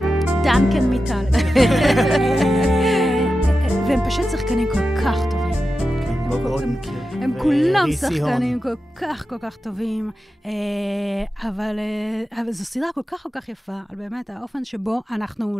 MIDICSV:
0, 0, Header, 1, 6, 480
1, 0, Start_track
1, 0, Key_signature, -1, "minor"
1, 0, Tempo, 525855
1, 1449, Time_signature, 4, 2, 24, 8
1, 11701, End_track
2, 0, Start_track
2, 0, Title_t, "Flute"
2, 0, Program_c, 0, 73
2, 11, Note_on_c, 0, 79, 68
2, 242, Note_off_c, 0, 79, 0
2, 247, Note_on_c, 0, 77, 64
2, 925, Note_off_c, 0, 77, 0
2, 1206, Note_on_c, 0, 75, 64
2, 1430, Note_off_c, 0, 75, 0
2, 1456, Note_on_c, 0, 77, 80
2, 1697, Note_on_c, 0, 79, 85
2, 1711, Note_off_c, 0, 77, 0
2, 2151, Note_on_c, 0, 81, 88
2, 2164, Note_off_c, 0, 79, 0
2, 3151, Note_on_c, 0, 74, 71
2, 3164, Note_off_c, 0, 81, 0
2, 3371, Note_on_c, 0, 77, 77
2, 3385, Note_off_c, 0, 74, 0
2, 3853, Note_on_c, 0, 81, 72
2, 3867, Note_off_c, 0, 77, 0
2, 4332, Note_off_c, 0, 81, 0
2, 4342, Note_on_c, 0, 79, 80
2, 4589, Note_on_c, 0, 77, 72
2, 4603, Note_off_c, 0, 79, 0
2, 5060, Note_on_c, 0, 74, 68
2, 5074, Note_off_c, 0, 77, 0
2, 5298, Note_on_c, 0, 76, 77
2, 5311, Note_off_c, 0, 74, 0
2, 5546, Note_on_c, 0, 77, 69
2, 5560, Note_off_c, 0, 76, 0
2, 5782, Note_on_c, 0, 79, 70
2, 5796, Note_off_c, 0, 77, 0
2, 6257, Note_off_c, 0, 79, 0
2, 6264, Note_on_c, 0, 77, 72
2, 6506, Note_on_c, 0, 79, 74
2, 6520, Note_off_c, 0, 77, 0
2, 6976, Note_off_c, 0, 79, 0
2, 6982, Note_on_c, 0, 81, 67
2, 7418, Note_off_c, 0, 81, 0
2, 7686, Note_on_c, 0, 76, 63
2, 7939, Note_on_c, 0, 77, 72
2, 7953, Note_off_c, 0, 76, 0
2, 8174, Note_on_c, 0, 79, 86
2, 8188, Note_off_c, 0, 77, 0
2, 8417, Note_on_c, 0, 81, 85
2, 8431, Note_off_c, 0, 79, 0
2, 8892, Note_on_c, 0, 77, 75
2, 8905, Note_off_c, 0, 81, 0
2, 9133, Note_on_c, 0, 79, 78
2, 9147, Note_off_c, 0, 77, 0
2, 9397, Note_on_c, 0, 77, 75
2, 9410, Note_off_c, 0, 79, 0
2, 9630, Note_on_c, 0, 76, 64
2, 9644, Note_off_c, 0, 77, 0
2, 9861, Note_off_c, 0, 76, 0
2, 9872, Note_on_c, 0, 77, 66
2, 10785, Note_off_c, 0, 77, 0
2, 11701, End_track
3, 0, Start_track
3, 0, Title_t, "Alto saxophone"
3, 0, Program_c, 1, 65
3, 12, Note_on_c, 1, 67, 82
3, 242, Note_off_c, 1, 67, 0
3, 247, Note_on_c, 1, 65, 75
3, 925, Note_off_c, 1, 65, 0
3, 1207, Note_on_c, 1, 63, 72
3, 1431, Note_off_c, 1, 63, 0
3, 1460, Note_on_c, 1, 65, 98
3, 1696, Note_on_c, 1, 67, 93
3, 1710, Note_off_c, 1, 65, 0
3, 2181, Note_on_c, 1, 69, 103
3, 2195, Note_off_c, 1, 67, 0
3, 3147, Note_on_c, 1, 62, 80
3, 3161, Note_off_c, 1, 69, 0
3, 3380, Note_on_c, 1, 65, 98
3, 3394, Note_off_c, 1, 62, 0
3, 3859, Note_on_c, 1, 69, 93
3, 3873, Note_off_c, 1, 65, 0
3, 4335, Note_off_c, 1, 69, 0
3, 4351, Note_on_c, 1, 67, 90
3, 4594, Note_on_c, 1, 65, 86
3, 4607, Note_off_c, 1, 67, 0
3, 5059, Note_on_c, 1, 62, 76
3, 5073, Note_off_c, 1, 65, 0
3, 5299, Note_on_c, 1, 64, 91
3, 5313, Note_off_c, 1, 62, 0
3, 5540, Note_on_c, 1, 65, 79
3, 5554, Note_off_c, 1, 64, 0
3, 5780, Note_on_c, 1, 67, 87
3, 5794, Note_off_c, 1, 65, 0
3, 6256, Note_off_c, 1, 67, 0
3, 6275, Note_on_c, 1, 65, 86
3, 6505, Note_on_c, 1, 67, 90
3, 6519, Note_off_c, 1, 65, 0
3, 6979, Note_off_c, 1, 67, 0
3, 6991, Note_on_c, 1, 69, 85
3, 7423, Note_off_c, 1, 69, 0
3, 7708, Note_on_c, 1, 64, 79
3, 7955, Note_on_c, 1, 65, 82
3, 7969, Note_off_c, 1, 64, 0
3, 8203, Note_on_c, 1, 67, 94
3, 8217, Note_off_c, 1, 65, 0
3, 8442, Note_on_c, 1, 69, 100
3, 8456, Note_off_c, 1, 67, 0
3, 8918, Note_on_c, 1, 65, 80
3, 8932, Note_off_c, 1, 69, 0
3, 9164, Note_on_c, 1, 67, 97
3, 9178, Note_off_c, 1, 65, 0
3, 9410, Note_on_c, 1, 65, 82
3, 9423, Note_off_c, 1, 67, 0
3, 9643, Note_on_c, 1, 64, 77
3, 9656, Note_off_c, 1, 65, 0
3, 9867, Note_off_c, 1, 64, 0
3, 9882, Note_on_c, 1, 65, 80
3, 10789, Note_off_c, 1, 65, 0
3, 11701, End_track
4, 0, Start_track
4, 0, Title_t, "Nylon-string guitar"
4, 0, Program_c, 2, 24
4, 0, Note_on_c, 2, 51, 53
4, 0, Note_on_c, 2, 55, 59
4, 0, Note_on_c, 2, 60, 54
4, 0, Note_on_c, 2, 65, 65
4, 451, Note_off_c, 2, 55, 0
4, 454, Note_off_c, 2, 60, 0
4, 457, Note_off_c, 2, 65, 0
4, 473, Note_off_c, 2, 51, 0
4, 489, Note_on_c, 2, 46, 55
4, 493, Note_on_c, 2, 55, 58
4, 499, Note_on_c, 2, 60, 54
4, 500, Note_on_c, 2, 65, 51
4, 1135, Note_off_c, 2, 55, 0
4, 1139, Note_off_c, 2, 60, 0
4, 1139, Note_off_c, 2, 65, 0
4, 1426, Note_off_c, 2, 46, 0
4, 1448, Note_on_c, 2, 45, 50
4, 1450, Note_on_c, 2, 55, 50
4, 1454, Note_on_c, 2, 60, 50
4, 1461, Note_on_c, 2, 63, 54
4, 2132, Note_off_c, 2, 55, 0
4, 2132, Note_off_c, 2, 60, 0
4, 2137, Note_off_c, 2, 63, 0
4, 2174, Note_on_c, 2, 54, 59
4, 2174, Note_on_c, 2, 60, 57
4, 2385, Note_off_c, 2, 45, 0
4, 2417, Note_on_c, 2, 50, 52
4, 2853, Note_off_c, 2, 60, 0
4, 2854, Note_off_c, 2, 54, 0
4, 2898, Note_on_c, 2, 54, 53
4, 2898, Note_on_c, 2, 60, 54
4, 2903, Note_on_c, 2, 63, 53
4, 3203, Note_off_c, 2, 54, 0
4, 3203, Note_off_c, 2, 60, 0
4, 3206, Note_off_c, 2, 63, 0
4, 3350, Note_off_c, 2, 50, 0
4, 3367, Note_on_c, 2, 58, 51
4, 3371, Note_on_c, 2, 55, 50
4, 3372, Note_on_c, 2, 65, 49
4, 3377, Note_on_c, 2, 69, 52
4, 3811, Note_off_c, 2, 58, 0
4, 3813, Note_off_c, 2, 65, 0
4, 3816, Note_off_c, 2, 69, 0
4, 3843, Note_on_c, 2, 58, 52
4, 3847, Note_on_c, 2, 65, 51
4, 3849, Note_on_c, 2, 69, 56
4, 4307, Note_off_c, 2, 55, 0
4, 4314, Note_on_c, 2, 50, 52
4, 4529, Note_off_c, 2, 58, 0
4, 4529, Note_off_c, 2, 65, 0
4, 4532, Note_off_c, 2, 69, 0
4, 4552, Note_on_c, 2, 58, 64
4, 4558, Note_on_c, 2, 65, 62
4, 4565, Note_on_c, 2, 69, 60
4, 5243, Note_off_c, 2, 58, 0
4, 5246, Note_off_c, 2, 65, 0
4, 5250, Note_off_c, 2, 69, 0
4, 5259, Note_off_c, 2, 50, 0
4, 5288, Note_on_c, 2, 52, 50
4, 5289, Note_on_c, 2, 58, 54
4, 5295, Note_on_c, 2, 62, 50
4, 5298, Note_on_c, 2, 67, 54
4, 5731, Note_off_c, 2, 58, 0
4, 5733, Note_off_c, 2, 62, 0
4, 5736, Note_off_c, 2, 67, 0
4, 5762, Note_on_c, 2, 58, 56
4, 5768, Note_on_c, 2, 62, 54
4, 5770, Note_on_c, 2, 67, 56
4, 6227, Note_off_c, 2, 52, 0
4, 6229, Note_off_c, 2, 58, 0
4, 6230, Note_off_c, 2, 62, 0
4, 6230, Note_off_c, 2, 67, 0
4, 6242, Note_on_c, 2, 45, 55
4, 6247, Note_on_c, 2, 55, 53
4, 6251, Note_on_c, 2, 61, 51
4, 6253, Note_on_c, 2, 65, 62
4, 6451, Note_off_c, 2, 55, 0
4, 6452, Note_off_c, 2, 61, 0
4, 6454, Note_off_c, 2, 65, 0
4, 6489, Note_on_c, 2, 55, 63
4, 6493, Note_on_c, 2, 65, 68
4, 6494, Note_on_c, 2, 61, 58
4, 7172, Note_off_c, 2, 55, 0
4, 7174, Note_off_c, 2, 61, 0
4, 7174, Note_off_c, 2, 65, 0
4, 7183, Note_off_c, 2, 45, 0
4, 7208, Note_on_c, 2, 50, 48
4, 7210, Note_on_c, 2, 53, 53
4, 7216, Note_on_c, 2, 60, 49
4, 7219, Note_on_c, 2, 64, 59
4, 7353, Note_off_c, 2, 53, 0
4, 7354, Note_off_c, 2, 60, 0
4, 7356, Note_off_c, 2, 64, 0
4, 7451, Note_on_c, 2, 53, 55
4, 7455, Note_on_c, 2, 60, 59
4, 7458, Note_on_c, 2, 64, 61
4, 8134, Note_off_c, 2, 53, 0
4, 8134, Note_off_c, 2, 60, 0
4, 8137, Note_off_c, 2, 64, 0
4, 8146, Note_off_c, 2, 50, 0
4, 8169, Note_on_c, 2, 53, 56
4, 8173, Note_on_c, 2, 45, 52
4, 8178, Note_on_c, 2, 60, 55
4, 8178, Note_on_c, 2, 64, 58
4, 9092, Note_off_c, 2, 53, 0
4, 9095, Note_off_c, 2, 60, 0
4, 9096, Note_off_c, 2, 64, 0
4, 9108, Note_off_c, 2, 45, 0
4, 9129, Note_on_c, 2, 50, 52
4, 9131, Note_on_c, 2, 53, 52
4, 9133, Note_on_c, 2, 60, 49
4, 9136, Note_on_c, 2, 64, 51
4, 9607, Note_off_c, 2, 53, 0
4, 9610, Note_off_c, 2, 60, 0
4, 9610, Note_off_c, 2, 64, 0
4, 9851, Note_on_c, 2, 53, 54
4, 9857, Note_on_c, 2, 60, 58
4, 10067, Note_off_c, 2, 50, 0
4, 10092, Note_on_c, 2, 45, 54
4, 10532, Note_off_c, 2, 53, 0
4, 10535, Note_off_c, 2, 60, 0
4, 10568, Note_on_c, 2, 53, 56
4, 10572, Note_on_c, 2, 60, 51
4, 10579, Note_on_c, 2, 64, 57
4, 10878, Note_off_c, 2, 53, 0
4, 10881, Note_off_c, 2, 60, 0
4, 10884, Note_off_c, 2, 64, 0
4, 11027, Note_off_c, 2, 45, 0
4, 11701, End_track
5, 0, Start_track
5, 0, Title_t, "Upright bass"
5, 0, Program_c, 3, 32
5, 0, Note_on_c, 3, 39, 83
5, 451, Note_off_c, 3, 39, 0
5, 490, Note_on_c, 3, 34, 82
5, 1209, Note_off_c, 3, 34, 0
5, 1209, Note_on_c, 3, 39, 69
5, 1432, Note_off_c, 3, 39, 0
5, 1444, Note_on_c, 3, 33, 87
5, 1669, Note_off_c, 3, 33, 0
5, 1685, Note_on_c, 3, 33, 82
5, 2371, Note_off_c, 3, 33, 0
5, 2409, Note_on_c, 3, 38, 80
5, 3093, Note_off_c, 3, 38, 0
5, 3120, Note_on_c, 3, 38, 69
5, 3348, Note_off_c, 3, 38, 0
5, 3363, Note_on_c, 3, 31, 85
5, 3589, Note_off_c, 3, 31, 0
5, 3604, Note_on_c, 3, 31, 75
5, 4291, Note_off_c, 3, 31, 0
5, 4321, Note_on_c, 3, 38, 75
5, 5037, Note_on_c, 3, 29, 72
5, 5051, Note_off_c, 3, 38, 0
5, 5267, Note_off_c, 3, 29, 0
5, 5285, Note_on_c, 3, 28, 91
5, 5511, Note_off_c, 3, 28, 0
5, 5529, Note_on_c, 3, 28, 83
5, 6214, Note_off_c, 3, 28, 0
5, 6245, Note_on_c, 3, 33, 81
5, 6932, Note_off_c, 3, 33, 0
5, 6966, Note_on_c, 3, 33, 72
5, 7192, Note_off_c, 3, 33, 0
5, 7206, Note_on_c, 3, 38, 92
5, 7432, Note_off_c, 3, 38, 0
5, 7452, Note_on_c, 3, 38, 86
5, 8135, Note_off_c, 3, 38, 0
5, 8169, Note_on_c, 3, 33, 83
5, 8902, Note_off_c, 3, 33, 0
5, 8902, Note_on_c, 3, 38, 76
5, 9120, Note_off_c, 3, 38, 0
5, 9132, Note_on_c, 3, 38, 89
5, 9355, Note_off_c, 3, 38, 0
5, 9377, Note_on_c, 3, 38, 83
5, 10058, Note_off_c, 3, 38, 0
5, 10095, Note_on_c, 3, 33, 77
5, 10816, Note_off_c, 3, 33, 0
5, 10816, Note_on_c, 3, 38, 66
5, 11037, Note_off_c, 3, 38, 0
5, 11701, End_track
6, 0, Start_track
6, 0, Title_t, "Drums"
6, 248, Note_on_c, 9, 82, 63
6, 339, Note_off_c, 9, 82, 0
6, 491, Note_on_c, 9, 82, 56
6, 582, Note_off_c, 9, 82, 0
6, 733, Note_on_c, 9, 82, 25
6, 824, Note_off_c, 9, 82, 0
6, 971, Note_on_c, 9, 82, 48
6, 1063, Note_off_c, 9, 82, 0
6, 1211, Note_on_c, 9, 82, 62
6, 1302, Note_off_c, 9, 82, 0
6, 1449, Note_on_c, 9, 82, 61
6, 1540, Note_off_c, 9, 82, 0
6, 1693, Note_on_c, 9, 82, 24
6, 1784, Note_off_c, 9, 82, 0
6, 1926, Note_on_c, 9, 82, 53
6, 2017, Note_off_c, 9, 82, 0
6, 2164, Note_on_c, 9, 82, 61
6, 2256, Note_off_c, 9, 82, 0
6, 2401, Note_on_c, 9, 82, 60
6, 2493, Note_off_c, 9, 82, 0
6, 2648, Note_on_c, 9, 82, 26
6, 2740, Note_off_c, 9, 82, 0
6, 3128, Note_on_c, 9, 82, 57
6, 3220, Note_off_c, 9, 82, 0
6, 3367, Note_on_c, 9, 82, 59
6, 3458, Note_off_c, 9, 82, 0
6, 3612, Note_on_c, 9, 82, 25
6, 3704, Note_off_c, 9, 82, 0
6, 3853, Note_on_c, 9, 82, 52
6, 3945, Note_off_c, 9, 82, 0
6, 4087, Note_on_c, 9, 82, 60
6, 4178, Note_off_c, 9, 82, 0
6, 4327, Note_on_c, 9, 82, 58
6, 4418, Note_off_c, 9, 82, 0
6, 4567, Note_on_c, 9, 82, 26
6, 4658, Note_off_c, 9, 82, 0
6, 5046, Note_on_c, 9, 82, 59
6, 5137, Note_off_c, 9, 82, 0
6, 5285, Note_on_c, 9, 82, 63
6, 5377, Note_off_c, 9, 82, 0
6, 5526, Note_on_c, 9, 82, 26
6, 5617, Note_off_c, 9, 82, 0
6, 5764, Note_on_c, 9, 82, 53
6, 5856, Note_off_c, 9, 82, 0
6, 5997, Note_on_c, 9, 82, 60
6, 6088, Note_off_c, 9, 82, 0
6, 6231, Note_on_c, 9, 82, 61
6, 6323, Note_off_c, 9, 82, 0
6, 6477, Note_on_c, 9, 82, 27
6, 6569, Note_off_c, 9, 82, 0
6, 6958, Note_on_c, 9, 82, 63
6, 7050, Note_off_c, 9, 82, 0
6, 7206, Note_on_c, 9, 82, 59
6, 7297, Note_off_c, 9, 82, 0
6, 7448, Note_on_c, 9, 82, 25
6, 7539, Note_off_c, 9, 82, 0
6, 7693, Note_on_c, 9, 82, 56
6, 7784, Note_off_c, 9, 82, 0
6, 7933, Note_on_c, 9, 82, 57
6, 8025, Note_off_c, 9, 82, 0
6, 8166, Note_on_c, 9, 82, 59
6, 8258, Note_off_c, 9, 82, 0
6, 8411, Note_on_c, 9, 82, 26
6, 8502, Note_off_c, 9, 82, 0
6, 8890, Note_on_c, 9, 82, 56
6, 8981, Note_off_c, 9, 82, 0
6, 9128, Note_on_c, 9, 82, 63
6, 9219, Note_off_c, 9, 82, 0
6, 9365, Note_on_c, 9, 82, 27
6, 9456, Note_off_c, 9, 82, 0
6, 9851, Note_on_c, 9, 82, 64
6, 9943, Note_off_c, 9, 82, 0
6, 10091, Note_on_c, 9, 82, 53
6, 10183, Note_off_c, 9, 82, 0
6, 10336, Note_on_c, 9, 82, 25
6, 10427, Note_off_c, 9, 82, 0
6, 10567, Note_on_c, 9, 82, 55
6, 10658, Note_off_c, 9, 82, 0
6, 10809, Note_on_c, 9, 82, 62
6, 10900, Note_off_c, 9, 82, 0
6, 11701, End_track
0, 0, End_of_file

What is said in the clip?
דנקן מיתולוגי. והם פשוט שחקנים כל כך טובים. כן, הם בוב אודנקירק הם כולם וריסי הון. שחקנים כל כך כל כך טובים, אה, אבל, אה, אבל זו סדרה כל כך כל כך יפה, על באמת האופן שבו אנחנו